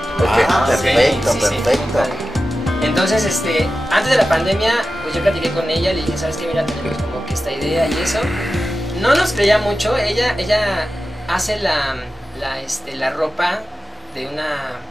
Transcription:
Already playing: tine electric piano F3 G3 A3 C4 G4, tenor saxophone D4, ambient pad G4 C5 F5 A5
0.03 closed hi-hat
0.19 picked electric bass G1, tine electric piano F3 G3 A3 C4 G4, clean electric guitar C4, kick, closed hi-hat
0.34 clean electric guitar A3, closed hi-hat
0.50 picked electric bass F1, clean electric guitar G3, tenor saxophone C4, snare, closed hi-hat, tambourine
0.65 muted clean electric guitar stroke, closed hi-hat
0.81 picked electric bass F1, open hi-hat
0.96 clean electric guitar G3, closed hi-hat
1.11 picked electric bass G1, clean electric guitar G3, tine electric piano A#3 D4 G4, tenor saxophone A#3, ambient pad A#4 D5 A#5, closed hi-hat
1.28 closed hi-hat
1.43 picked electric bass G1, muted clean electric guitar stroke, closed hi-hat
1.58 clean electric guitar A#3, closed hi-hat
1.74 picked electric bass G1, snare, closed hi-hat, tambourine
1.89 clean electric guitar G3, closed hi-hat
2.04 muted clean electric guitar stroke, closed hi-hat
2.20 clean electric guitar G3, closed hi-hat
2.35 picked electric bass A#1, tine electric piano A#3 C4 D4 F4 C5, ambient pad F4 C5, muted clean electric guitar stroke, kick, closed hi-hat
2.51 closed hi-hat
2.66 tine electric piano A#3 C4 F4 C5 D5, clean electric guitar C4, tenor saxophone D#4, kick, closed hi-hat
2.82 picked electric bass A#1, clean electric guitar A#3, closed hi-hat
2.97 clean electric guitar G3, tenor saxophone D4, muted picked electric bass stroke, snare, closed hi-hat, tambourine
3.13 picked electric bass D2, muted clean electric guitar stroke, closed hi-hat
3.28 picked electric bass A#2, open hi-hat
3.44 clean electric guitar G3, closed hi-hat
3.59 picked electric bass D2, tine electric piano A3 D4 E4 C5, tenor saxophone C4, clean electric guitar D4, ambient pad F4 C5 D5 A5, kick, closed hi-hat
3.66 tine electric piano F4
3.90 muted clean electric guitar stroke, closed hi-hat
4.06 picked electric bass D3, clean electric guitar C4
4.21 picked electric bass D2, snare, closed hi-hat
4.37 clean electric guitar A3
4.52 tenor saxophone D4, muted clean electric guitar stroke, kick, closed hi-hat
4.68 clean electric guitar A3
4.83 tenor saxophone F4, muted clean electric guitar stroke, closed hi-hat
5.14 picked electric bass D2, tine electric piano A3 D4 F4 A4, clean electric guitar C4, closed hi-hat
5.30 clean electric guitar A3
5.45 picked electric bass D3, clean electric guitar G3, tenor saxophone C4, snare, closed hi-hat
5.61 muted clean electric guitar stroke
5.75 picked electric bass D2, tine electric piano G3 D4 F4 A#4, tenor saxophone A#3, ambient pad A#4 G5, kick, closed hi-hat
5.91 picked electric bass C2, clean electric guitar G3
6.07 picked electric bass D2, clean electric guitar A#3, closed hi-hat
6.38 muted clean electric guitar stroke, closed hi-hat
6.53 picked electric bass D3, clean electric guitar A#3
6.68 picked electric bass D2, snare, closed hi-hat
6.84 clean electric guitar G3
6.99 muted clean electric guitar stroke, kick, closed hi-hat
7.15 clean electric guitar G3
7.30 muted clean electric guitar stroke, kick, closed hi-hat
7.61 picked electric bass D2, tine electric piano G3 D4 F4 A#4, clean electric guitar C4, closed hi-hat
7.77 clean electric guitar A#3
7.92 picked electric bass C2, clean electric guitar G3, snare, closed hi-hat
8.08 muted clean electric guitar stroke
8.23 picked electric bass A1, tine electric piano G3 D4 F4 A#4, kick, closed hi-hat
8.39 clean electric guitar G3
8.52 picked electric bass A#1, clean electric guitar F3, tine electric piano A#3 D4 F4, ambient pad C4 F4 A#4 D5 F5, kick, crash
8.56 tine electric piano C5

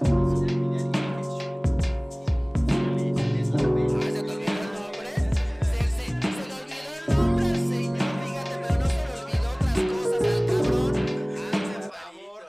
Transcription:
0.01 felt piano C#3 F#3, kick, shaker
0.06 upright bass F#1, felt piano A#3, closed hi-hat
0.11 felt piano F4
0.35 shaker
0.48 closed hi-hat
0.78 shaker
0.94 snare, closed hi-hat, shaker
1.23 shaker
1.40 closed hi-hat
1.64 upright bass F1, kick, shaker
1.79 kick, shaker
1.83 closed hi-hat
2.11 shaker
2.27 kick, closed hi-hat
2.55 upright bass F#1, kick, shaker
2.68 felt piano C#3 F#3 A#3, snare, closed hi-hat, shaker
2.73 felt piano F4
2.98 shaker
3.16 upright bass A#1, open hi-hat, shaker
3.44 shaker
3.54 felt piano D3 G#3
3.58 upright bass B1, felt piano B3, closed hi-hat, shaker
3.64 felt piano F#4
3.89 shaker
4.01 closed hi-hat
4.31 shaker
4.47 snare, closed hi-hat, shaker
4.76 shaker
4.93 closed hi-hat
5.17 upright bass G#1, kick, shaker
5.32 kick, shaker
5.37 closed hi-hat
5.62 kick, shaker
5.81 kick, closed hi-hat
6.07 upright bass B1, shaker
6.22 snare, closed hi-hat, shaker
6.50 shaker
6.68 open hi-hat, shaker
6.95 shaker
7.08 upright bass F#1, felt piano C#3 F#3, kick, closed hi-hat, shaker
7.14 felt piano G#3 F4
7.21 felt piano A#3
7.40 shaker
7.54 closed hi-hat
7.83 shaker
7.99 snare, closed hi-hat, shaker
8.27 shaker
8.46 closed hi-hat
8.70 upright bass F1, kick, shaker
8.85 kick, shaker
8.90 closed hi-hat
9.16 shaker
9.33 kick, closed hi-hat
9.61 upright bass F#1, kick, shaker
9.75 felt piano F#4, snare, closed hi-hat, shaker
10.02 felt piano A#4, shaker
10.20 upright bass A#1, felt piano G#4, open hi-hat, shaker
10.49 felt piano F#4, shaker
10.59 felt piano D3 G#3, shaker
10.64 upright bass B1, felt piano B3, closed hi-hat
10.69 felt piano F#4
10.93 snare, shaker
11.07 closed hi-hat
11.36 shaker
11.53 snare, closed hi-hat, shaker
11.81 shaker

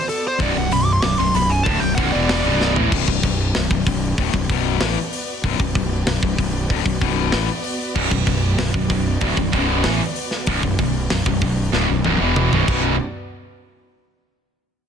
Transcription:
Already playing: string section B3 F#4 B4 D5
0.09 lead electric guitar A4, open hi-hat
0.28 lead electric guitar C5
0.39 fingered electric bass B0, distorted electric guitar B1 F#2, lead electric guitar D5, kick, open hi-hat
0.56 fingered electric bass B0, distorted electric guitar B1 F#2, lead electric guitar F#5
0.71 fingered electric bass B0, distorted electric guitar B1 F#2, lead electric guitar B5, open hi-hat
0.85 lead electric guitar D6
0.93 lead electric guitar C6
1.02 fingered electric bass B0, distorted electric guitar B1 F#2, lead electric guitar D6, snare, open hi-hat
1.19 fingered electric bass B0, distorted electric guitar B1 F#2, lead electric guitar C6
1.34 fingered electric bass B0, distorted electric guitar B1 F#2, lead electric guitar B5, open hi-hat
1.50 lead electric guitar G#5
1.63 fingered electric bass D1, distorted electric guitar D2 A2, lead electric guitar A5, kick, open hi-hat
1.80 fingered electric bass B0, distorted electric guitar B1 F#2, lead electric guitar G5
1.95 fingered electric bass B0, distorted electric guitar B1 F#2, lead electric guitar F#5, kick, open hi-hat
2.12 fingered electric bass E1, distorted electric guitar E2 B2 E3, lead electric guitar D5
2.29 snare, open hi-hat
2.43 fingered electric bass B0, distorted electric guitar B1 F#2 B2
2.61 snare
2.76 fingered electric bass A1, distorted electric guitar A2 E3, floor tom
2.92 fingered electric bass B0, distorted electric guitar B1 F#2, string section B3 F#4 B4 D5, kick, crash
3.08 fingered electric bass B0, distorted electric guitar B1 F#2, kick
3.23 fingered electric bass B0, distorted electric guitar B1 F#2, kick, open hi-hat
3.55 fingered electric bass B0, distorted electric guitar B1 F#2, snare, open hi-hat
3.71 fingered electric bass B0, distorted electric guitar B1 F#2, kick
3.87 fingered electric bass B0, distorted electric guitar B1 F#2, kick, open hi-hat
4.18 fingered electric bass D1, distorted electric guitar D2 A2, kick, open hi-hat
4.34 fingered electric bass B0, distorted electric guitar B1 F#2, kick
4.49 fingered electric bass B0, distorted electric guitar B1 F#2 B2, kick, open hi-hat
4.81 fingered electric bass A1, distorted electric guitar A2 E3, snare, open hi-hat
5.13 open hi-hat
5.44 fingered electric bass B0, distorted electric guitar B1 F#2, kick, open hi-hat
5.59 fingered electric bass B0, distorted electric guitar B1 F#2, kick
5.75 fingered electric bass B0, distorted electric guitar B1 F#2, kick, open hi-hat
6.07 fingered electric bass B0, distorted electric guitar B1 F#2, snare, open hi-hat
6.22 fingered electric bass B0, distorted electric guitar B1 F#2, kick
6.38 fingered electric bass B0, distorted electric guitar B1 F#2, kick, open hi-hat
6.70 fingered electric bass D1, distorted electric guitar D2 A2, kick, open hi-hat
6.85 fingered electric bass B0, distorted electric guitar B1 F#2, kick
7.01 fingered electric bass B0, distorted electric guitar B1 F#2 B2, kick, open hi-hat
7.32 fingered electric bass A1, distorted electric guitar A2 E3, snare, open hi-hat
7.64 open hi-hat
7.96 fingered electric bass B0, distorted electric guitar B1 F#2, kick, crash
8.11 fingered electric bass B0, distorted electric guitar B1 F#2, kick
8.26 fingered electric bass B0, distorted electric guitar B1 F#2, kick, open hi-hat
8.58 fingered electric bass B0, distorted electric guitar B1 F#2, snare, open hi-hat
8.74 fingered electric bass B0, distorted electric guitar B1 F#2, kick
8.90 fingered electric bass B0, distorted electric guitar B1 F#2, kick, open hi-hat
9.21 fingered electric bass D1, distorted electric guitar D2 A2, kick, open hi-hat
9.37 fingered electric bass B0, distorted electric guitar B1 F#2, kick
9.53 fingered electric bass B0, distorted electric guitar B1 F#2 B2, kick, open hi-hat
9.84 fingered electric bass A1, distorted electric guitar A2 E3, snare, open hi-hat
10.16 open hi-hat
10.31 snare
10.46 fingered electric bass B0, distorted electric guitar B1 F#2, kick, open hi-hat
10.63 fingered electric bass B0, distorted electric guitar B1 F#2, kick
10.79 fingered electric bass B0, distorted electric guitar B1 F#2, kick, open hi-hat
11.10 fingered electric bass B0, distorted electric guitar B1 F#2, snare, open hi-hat
11.26 fingered electric bass B0, distorted electric guitar B1 F#2, kick
11.41 fingered electric bass B0, distorted electric guitar B1 F#2, kick, open hi-hat
11.73 fingered electric bass D1, distorted electric guitar D2 A2, snare
11.89 fingered electric bass B0, distorted electric guitar B1 F#2
12.04 fingered electric bass B0, distorted electric guitar B1 F#2, high tom
12.20 fingered electric bass E1, distorted electric guitar E2 B2 E3
12.36 mid tom
12.53 fingered electric bass B0, distorted electric guitar B1 F#2 B2, mid tom
12.68 fingered electric bass B0, distorted electric guitar B1 F#2 B2, string section B3 F#4 B4 D5, kick, crash

